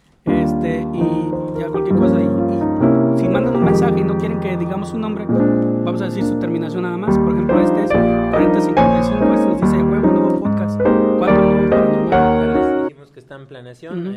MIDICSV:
0, 0, Header, 1, 2, 480
1, 0, Start_track
1, 0, Key_signature, -3, "major"
1, 0, Tempo, 422238
1, 313, Time_signature, 4, 2, 24, 8
1, 6542, Tempo, 430725
1, 9902, Tempo, 420463
1, 14607, End_track
2, 0, Start_track
2, 0, Title_t, "Grand piano"
2, 0, Program_c, 0, 0
2, 307, Note_on_c, 0, 39, 39
2, 311, Note_on_c, 0, 62, 35
2, 320, Note_on_c, 0, 65, 45
2, 328, Note_on_c, 0, 55, 37
2, 1109, Note_on_c, 0, 51, 37
2, 1136, Note_on_c, 0, 53, 33
2, 1146, Note_on_c, 0, 63, 39
2, 1508, Note_on_c, 0, 72, 34
2, 1763, Note_on_c, 0, 70, 37
2, 1849, Note_off_c, 0, 72, 0
2, 1981, Note_on_c, 0, 67, 42
2, 2138, Note_off_c, 0, 70, 0
2, 2166, Note_on_c, 0, 43, 45
2, 2199, Note_off_c, 0, 53, 0
2, 2216, Note_on_c, 0, 53, 41
2, 2235, Note_off_c, 0, 51, 0
2, 2241, Note_off_c, 0, 39, 0
2, 2243, Note_off_c, 0, 62, 0
2, 2248, Note_off_c, 0, 65, 0
2, 2252, Note_off_c, 0, 55, 0
2, 2253, Note_off_c, 0, 63, 0
2, 2253, Note_on_c, 0, 58, 43
2, 2299, Note_on_c, 0, 61, 51
2, 2329, Note_off_c, 0, 67, 0
2, 2704, Note_on_c, 0, 65, 41
2, 2966, Note_on_c, 0, 63, 45
2, 3085, Note_off_c, 0, 65, 0
2, 3162, Note_off_c, 0, 43, 0
2, 3176, Note_off_c, 0, 58, 0
2, 3184, Note_on_c, 0, 48, 50
2, 3185, Note_off_c, 0, 61, 0
2, 3187, Note_off_c, 0, 53, 0
2, 3193, Note_on_c, 0, 58, 47
2, 3202, Note_on_c, 0, 61, 46
2, 3210, Note_on_c, 0, 64, 60
2, 3297, Note_off_c, 0, 63, 0
2, 3679, Note_on_c, 0, 73, 43
2, 3793, Note_on_c, 0, 72, 46
2, 3900, Note_off_c, 0, 73, 0
2, 3908, Note_on_c, 0, 70, 43
2, 3998, Note_off_c, 0, 72, 0
2, 4030, Note_on_c, 0, 67, 49
2, 4055, Note_off_c, 0, 70, 0
2, 4114, Note_on_c, 0, 41, 54
2, 4128, Note_on_c, 0, 51, 49
2, 4140, Note_off_c, 0, 48, 0
2, 4145, Note_off_c, 0, 58, 0
2, 4149, Note_off_c, 0, 61, 0
2, 4153, Note_off_c, 0, 64, 0
2, 4154, Note_on_c, 0, 56, 48
2, 4159, Note_off_c, 0, 67, 0
2, 4176, Note_on_c, 0, 67, 61
2, 6011, Note_on_c, 0, 46, 53
2, 6026, Note_off_c, 0, 56, 0
2, 6043, Note_on_c, 0, 56, 46
2, 6046, Note_off_c, 0, 41, 0
2, 6053, Note_off_c, 0, 51, 0
2, 6077, Note_off_c, 0, 67, 0
2, 6086, Note_on_c, 0, 60, 48
2, 6136, Note_on_c, 0, 62, 56
2, 7025, Note_on_c, 0, 58, 32
2, 7038, Note_off_c, 0, 62, 0
2, 7055, Note_on_c, 0, 62, 38
2, 7976, Note_off_c, 0, 46, 0
2, 7992, Note_off_c, 0, 56, 0
2, 8003, Note_off_c, 0, 58, 0
2, 8011, Note_on_c, 0, 39, 57
2, 8013, Note_off_c, 0, 60, 0
2, 8018, Note_off_c, 0, 62, 0
2, 8018, Note_on_c, 0, 55, 59
2, 8423, Note_off_c, 0, 39, 0
2, 8427, Note_off_c, 0, 55, 0
2, 8477, Note_on_c, 0, 72, 64
2, 8493, Note_on_c, 0, 67, 46
2, 8497, Note_on_c, 0, 65, 46
2, 8506, Note_on_c, 0, 55, 42
2, 8512, Note_on_c, 0, 53, 45
2, 8517, Note_on_c, 0, 63, 50
2, 8522, Note_on_c, 0, 62, 42
2, 8830, Note_off_c, 0, 55, 0
2, 8833, Note_off_c, 0, 53, 0
2, 8835, Note_off_c, 0, 63, 0
2, 8838, Note_off_c, 0, 62, 0
2, 8937, Note_on_c, 0, 74, 77
2, 8963, Note_off_c, 0, 65, 0
2, 8963, Note_off_c, 0, 67, 0
2, 8967, Note_off_c, 0, 72, 0
2, 8979, Note_on_c, 0, 65, 53
2, 8980, Note_on_c, 0, 67, 50
2, 8982, Note_on_c, 0, 34, 59
2, 9382, Note_off_c, 0, 34, 0
2, 9416, Note_on_c, 0, 75, 74
2, 9424, Note_off_c, 0, 67, 0
2, 9435, Note_off_c, 0, 74, 0
2, 9441, Note_on_c, 0, 67, 54
2, 9446, Note_on_c, 0, 70, 55
2, 9466, Note_on_c, 0, 55, 43
2, 9471, Note_on_c, 0, 53, 47
2, 9471, Note_on_c, 0, 62, 42
2, 9476, Note_on_c, 0, 63, 55
2, 9784, Note_off_c, 0, 55, 0
2, 9787, Note_off_c, 0, 53, 0
2, 9787, Note_off_c, 0, 62, 0
2, 9789, Note_off_c, 0, 63, 0
2, 9870, Note_off_c, 0, 65, 0
2, 9875, Note_off_c, 0, 67, 0
2, 9878, Note_off_c, 0, 70, 0
2, 9899, Note_on_c, 0, 80, 89
2, 9902, Note_on_c, 0, 72, 65
2, 9902, Note_on_c, 0, 73, 62
2, 9910, Note_off_c, 0, 75, 0
2, 9920, Note_on_c, 0, 34, 59
2, 10329, Note_off_c, 0, 34, 0
2, 10394, Note_on_c, 0, 58, 46
2, 10396, Note_on_c, 0, 56, 46
2, 10398, Note_on_c, 0, 60, 41
2, 10398, Note_on_c, 0, 61, 42
2, 10415, Note_on_c, 0, 63, 58
2, 10728, Note_off_c, 0, 58, 0
2, 10730, Note_off_c, 0, 56, 0
2, 10731, Note_off_c, 0, 60, 0
2, 10731, Note_off_c, 0, 61, 0
2, 10739, Note_off_c, 0, 63, 0
2, 10814, Note_off_c, 0, 80, 0
2, 10816, Note_off_c, 0, 72, 0
2, 10816, Note_off_c, 0, 73, 0
2, 10872, Note_on_c, 0, 39, 63
2, 10878, Note_on_c, 0, 55, 62
2, 11285, Note_off_c, 0, 39, 0
2, 11288, Note_off_c, 0, 55, 0
2, 11340, Note_on_c, 0, 60, 45
2, 11341, Note_on_c, 0, 55, 44
2, 11344, Note_on_c, 0, 53, 47
2, 11348, Note_on_c, 0, 61, 47
2, 11349, Note_on_c, 0, 63, 55
2, 11681, Note_off_c, 0, 60, 0
2, 11682, Note_off_c, 0, 55, 0
2, 11683, Note_off_c, 0, 53, 0
2, 11685, Note_off_c, 0, 61, 0
2, 11685, Note_off_c, 0, 63, 0
2, 11819, Note_on_c, 0, 44, 64
2, 12216, Note_on_c, 0, 71, 54
2, 12236, Note_off_c, 0, 44, 0
2, 12277, Note_on_c, 0, 67, 53
2, 12280, Note_on_c, 0, 63, 50
2, 12282, Note_on_c, 0, 72, 70
2, 12283, Note_off_c, 0, 71, 0
2, 12299, Note_on_c, 0, 58, 45
2, 12301, Note_on_c, 0, 60, 48
2, 12302, Note_on_c, 0, 56, 51
2, 12639, Note_off_c, 0, 58, 0
2, 12640, Note_off_c, 0, 60, 0
2, 12641, Note_off_c, 0, 56, 0
2, 12736, Note_off_c, 0, 72, 0
2, 12740, Note_off_c, 0, 67, 0
2, 12758, Note_on_c, 0, 67, 52
2, 12760, Note_on_c, 0, 74, 76
2, 12763, Note_on_c, 0, 70, 52
2, 12781, Note_on_c, 0, 39, 62
2, 12781, Note_on_c, 0, 55, 58
2, 13198, Note_off_c, 0, 39, 0
2, 13198, Note_off_c, 0, 55, 0
2, 13204, Note_off_c, 0, 63, 0
2, 13216, Note_off_c, 0, 74, 0
2, 13246, Note_off_c, 0, 67, 0
2, 13263, Note_on_c, 0, 67, 57
2, 13265, Note_on_c, 0, 72, 55
2, 13268, Note_on_c, 0, 75, 69
2, 13280, Note_on_c, 0, 58, 44
2, 13289, Note_on_c, 0, 56, 46
2, 13290, Note_on_c, 0, 60, 46
2, 13609, Note_off_c, 0, 58, 0
2, 13614, Note_off_c, 0, 56, 0
2, 13614, Note_off_c, 0, 60, 0
2, 13683, Note_off_c, 0, 70, 0
2, 13706, Note_off_c, 0, 67, 0
2, 13707, Note_off_c, 0, 72, 0
2, 13708, Note_off_c, 0, 75, 0
2, 13724, Note_on_c, 0, 70, 64
2, 13727, Note_on_c, 0, 73, 68
2, 13728, Note_on_c, 0, 78, 88
2, 13742, Note_on_c, 0, 51, 57
2, 13749, Note_on_c, 0, 39, 58
2, 14157, Note_off_c, 0, 51, 0
2, 14161, Note_off_c, 0, 39, 0
2, 14211, Note_on_c, 0, 61, 48
2, 14212, Note_on_c, 0, 63, 41
2, 14220, Note_on_c, 0, 66, 55
2, 14560, Note_off_c, 0, 61, 0
2, 14561, Note_off_c, 0, 63, 0
2, 14565, Note_off_c, 0, 66, 0
2, 14607, Note_off_c, 0, 70, 0
2, 14607, Note_off_c, 0, 73, 0
2, 14607, Note_off_c, 0, 78, 0
2, 14607, End_track
0, 0, End_of_file